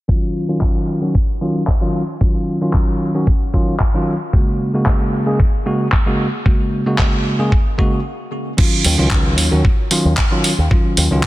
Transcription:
0.08 D#3 F#3 C#4 F4, kick
0.48 D#3 F#3 C#4 F4
0.61 kick, clap
1.01 D#3 F#3 C#4 F#4
1.15 kick
1.41 D#3 F#3 C#4 F4
1.67 kick, clap
1.81 D#3 F#3 C#4 F4
2.21 D#3 F#3 C#4 F4, kick
2.61 D#3 F#3 C#4 F4
2.73 kick, clap
3.14 D#3 F#3 C#4 F#4
3.27 kick
3.53 D#3 F#3 C#4 F4, kick
3.80 kick, clap
3.94 D#3 F#3 C#4 F4
4.33 C#3 G#3 A#3 F#4, kick
4.74 C#3 G#3 A#3 F#4
4.86 kick, clap
5.26 C#3 G#3 A#3 G#4
5.40 kick
5.65 C#3 G#3 A#3 F#4
5.92 kick, clap
6.06 C#3 G#3 A#3 F#4
6.46 C#3 G#3 A#3 F#4, kick
6.86 C#3 G#3 A#3 F#4
6.98 kick, clap
7.39 C#3 G#3 A#3 G#4
7.52 kick
7.78 C#3 G#3 A#3 F#4, kick
8.57 D#3 F#3 C#4 F4, kick, crash
8.85 D#2, open hi-hat
8.98 C#2 D#3 F#3 C#4 F4
9.11 kick, clap
9.38 D#2, open hi-hat
9.51 D#2 D#3 F#3 C#4 F#4
9.65 kick
9.91 D#3 F#3 C#4 F4, open hi-hat
10.05 D#2
10.17 kick, clap
10.31 D#3 F#3 C#4 F4
10.44 open hi-hat
10.58 D#2
10.70 D#3 F#3 C#4 F4, kick
10.97 D#2, open hi-hat
11.11 C#2 D#3 F#3 C#4 F4
11.23 clap

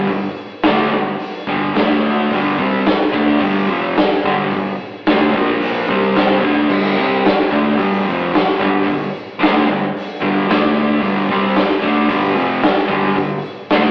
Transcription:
0.07 G2 D3, kick, open hi-hat
0.63 D3 A3 D4, snare, open hi-hat
0.91 G2 D3
1.19 open hi-hat
1.47 G2 D3 G3, kick
1.74 D3 A3 D4, snare, open hi-hat
2.31 G2 D3 G3, kick, open hi-hat
2.58 C3 G3 C4, kick
2.86 muted distorted electric guitar stroke, snare, open hi-hat
3.12 D3 A3 D4, kick
3.39 G2 D3 G3, kick, open hi-hat
3.68 F2 C3 F3
3.97 muted distorted electric guitar stroke, snare, open hi-hat
4.24 G2 D3 G3, kick
4.51 G2 D3, kick, open hi-hat
5.06 D3 A3 D4, snare, open hi-hat
5.34 A#2 F3 A#3, kick
5.62 open hi-hat
5.88 C3 G3 C4, kick
6.16 snare, open hi-hat
6.42 D3 A3 D4, kick
6.69 G2 D3 G3, kick, crash, shaker
6.96 C3 G3 C4, shaker
7.24 muted distorted electric guitar stroke, snare, open hi-hat, shaker
7.51 D3 A3 D4, kick
7.55 shaker
7.77 G2 D3 G3, kick, open hi-hat, shaker
8.06 F2 C3 F3, shaker
8.33 muted distorted electric guitar stroke, snare, open hi-hat
8.37 shaker
8.59 G2 D3 G3, kick, shaker
8.87 G2 D3, kick, open hi-hat, shaker
9.17 shaker
9.39 D3 A3 D4, open hi-hat
9.43 snare, shaker
9.67 G2 D3
9.97 open hi-hat, shaker
10.21 G2 D3 G3, kick, shaker
10.47 D3 A3 D4, snare, open hi-hat, shaker
10.77 shaker
11.00 G2 D3 G3, kick, open hi-hat, shaker
11.29 C3 G3 C4, kick, shaker
11.56 muted distorted electric guitar stroke, snare, open hi-hat, shaker
11.81 D3 A3 D4, kick, shaker
12.08 G2 D3 G3, kick, open hi-hat, shaker
12.35 F2 C3 F3, shaker
12.62 muted distorted electric guitar stroke, snare, open hi-hat, shaker
12.88 G2 D3 G3, kick, shaker
13.16 G2 D3, kick, open hi-hat, shaker
13.44 shaker
13.70 D3 A3 D4, snare, open hi-hat, shaker

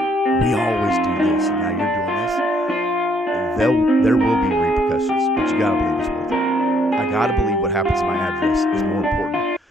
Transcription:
Already playing: D#2 G4
0.25 C4
0.41 D#4
0.57 F4
0.86 F2 F4
1.16 G2 D#4
1.46 G#2
1.77 A#2 D4
2.08 F4
2.38 D4
2.68 F3 F4
3.27 D4
3.56 G#2
3.60 D#4
3.88 C4
4.21 A#4
4.45 D#3
4.51 G#4
5.09 G4
5.36 A#2 D#3 A#3 D#4 F4
5.99 D#4
6.29 A#2 F3 C4 D4 A#4
6.59 D4
6.92 G#4
7.21 G2 G3 G4
7.52 G3
7.85 F4
8.11 G3 F4
8.42 D#4
8.72 G3
9.02 G#2 D4
9.34 F4

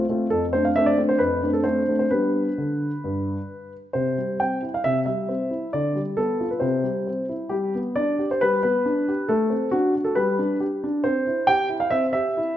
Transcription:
0.09 A3 C4 F4
0.30 F2 A4
0.53 A3 C4 D4 C5
0.65 F5
0.76 A3 C4 D4 E5
0.86 D5
0.98 A3 C4 D4
1.09 C5
1.19 F2 B4
1.43 A3 C4 D4
1.53 A4
1.64 A3 C4 D4 C5
1.88 A3 C4 D4
1.99 C5
2.11 G3 B3 D4 B4
2.58 D3
3.04 G2
3.93 C3 C5
4.18 G3
4.40 C4 G5
4.62 E4
4.74 F5
4.84 C3 E5
5.06 G3 E5
5.29 C4
5.51 E4
5.73 D3 D5
5.95 G3
6.17 B3 A4
6.40 F4
6.51 B4
6.60 C3 C5
6.84 G3
7.07 C4
7.29 E4
7.49 G3 G4
7.75 B3
7.96 D4 D5
8.19 G4
8.31 C5
8.41 G3 B4
8.63 B3 B4
8.86 D4
9.08 G4
9.29 A3 A4
9.50 C4
9.71 D4 F#4
9.95 F#4
10.04 A4
10.15 G3 B4
10.39 D4
10.60 G4
10.84 D4
11.04 C4 C5
11.27 E4
11.47 G4 G5
11.69 E4
11.80 F5
11.90 C4 E5
12.13 G4 E5
12.37 E4

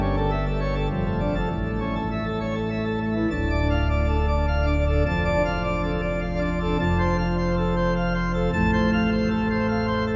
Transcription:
Already playing: G1 G2
0.02 C#4
0.17 A4
0.31 E5
0.47 A4
0.61 C#5
0.75 A4
0.91 F1 F2
1.06 A3
1.21 D4
1.35 A4
1.51 A1 A2
1.66 A3
1.80 C#4
1.96 A4
2.11 E5
2.25 A4
2.41 C#5
2.55 A4
2.70 E5
2.85 A4
3.01 A3
3.16 E3
3.30 D1 D2 A5
3.50 D5
3.61 D4
3.70 F5
3.89 D5
4.03 D4
4.08 A4
4.28 D5
4.48 F5
4.62 D4
4.67 D5
4.87 A4
4.91 D4
5.06 F1 F2 A5
5.25 D5
5.35 D4
5.45 F5
5.64 D5
5.78 D4
5.83 A4
6.01 D5
6.21 F5
6.36 D4
6.41 D5
6.61 D4 A4
6.79 F1 F2 A5
6.99 C5
7.18 F5
7.38 C5
7.57 A4
7.76 C5
7.96 F5
8.15 C5
8.34 A4
8.53 A1 A2 A5
8.73 C5
8.93 F5
9.12 C5
9.31 A4
9.50 C5
9.69 F5
9.87 C5
10.07 A4

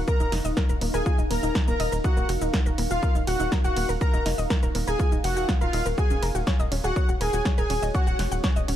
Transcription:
Already playing: D#4 A#4 F5
0.08 A#4 A#5, kick, shaker
0.20 D#1 D#4 D#5, shaker
0.32 F1 D#4 D#5, snare, open hi-hat, ride
0.45 D#1 D#5 D#6, shaker
0.57 A#4 A#5, kick, snare, shaker
0.69 D#1 A#4 A#5, shaker
0.81 D#1 A#3 A#4, open hi-hat, ride
0.94 D#1 G#4 A#4 G#5 A#5, shaker
1.06 F4 F5, kick, shaker
1.18 D#1 D#4 D#5, shaker
1.31 D#1 A#3 A#4 A#5, open hi-hat, ride
1.43 D#1 D#4 D#5, shaker
1.55 A#4 A#5, kick, snare, shaker
1.68 D#1 A#3 A#4 A#5, shaker
1.80 D#1 D#5 D#6, open hi-hat, ride
1.92 D#1 A#4 A#5, shaker
2.04 D#4 F#4 D#5 F#5, kick, shaker
2.17 D#1 A#3 A#4, shaker
2.29 F1 F#4 F#5, open hi-hat, ride
2.41 D#1 D#4 D#5, shaker
2.54 A#4 A#5, kick, snare, shaker
2.66 D#1 A#4 A#5, shaker
2.78 D#1 A#3 A#4, open hi-hat, ride
2.91 D#1 F4 F5, shaker
3.03 A#4 A#5, kick, shaker
3.15 D#1 D#4 D#5, shaker
3.27 D#1 F#4 F#5, open hi-hat, ride
3.40 D#1 D#4 D#5, shaker
3.52 A#4 A#5, kick, snare, shaker
3.64 D#1 F#4 F#5, shaker
3.77 D#1 A#3 A#4, open hi-hat, ride
3.89 D#1 A#4 A#5, shaker
4.01 A#4 A#5, kick, shaker
4.14 D#1 D#4 D#5, shaker
4.26 F1 D#4 D#5, snare, open hi-hat, ride
4.38 D#1 D#5 D#6, shaker
4.50 A#4 A#5, kick, snare, shaker
4.63 D#1 A#4 A#5, shaker
4.75 D#1 A#3 A#4, open hi-hat, ride
4.87 D#1 G#4 A#4 G#5 A#5, shaker
5.00 F4 F5, kick, shaker
5.12 D#1 D#4 D#5, shaker
5.24 F1 F#4 F#5, open hi-hat, ride
5.37 D#1 F#4 F#5, shaker
5.49 F4 F5, kick, snare, shaker
5.61 D#1 F4 A#4 F5 A#5, shaker
5.73 D#1 D#4 D#5, open hi-hat, ride
5.86 D#1 A#4 A#5, shaker
5.98 F#4 G#4 C#5 F#5 G#5, kick, shaker
6.10 D#1 C#4 C#5, shaker
6.22 F1 A#4 A#5, open hi-hat, ride
6.35 D#1 F#4 F#5, shaker
6.47 C#5 C#6, kick, snare, shaker
6.59 D#1 D#5 D#6, shaker
6.72 D#1 C#4 C#5, open hi-hat, ride
6.84 D#1 F#4 G#4 F#5 G#5, shaker
6.96 C#5 C#6, kick, shaker
7.09 D#1 F#4 F#5, shaker
7.21 D#1 G#4 A#4 G#5 A#5, open hi-hat, ride
7.33 D#1 F#4 F#5, shaker
7.45 C#5 C#6, kick, snare, shaker
7.58 D#1 G#4 A#4 G#5 A#5, shaker
7.70 D#1 C#4 C#5, open hi-hat, ride
7.82 D#1 D#5 D#6, shaker
7.94 F#4 C#5 F#5 C#6, kick, shaker
8.07 D#1 F#4 F#5, shaker
8.19 F1 F#4 F#5, snare, open hi-hat, ride
8.32 D#1 F#5 F#6, shaker
8.44 C#5 C#6, kick, snare, shaker
8.56 D#1 D#5 D#6, shaker
8.68 D#1 C#4 C#5, open hi-hat, ride

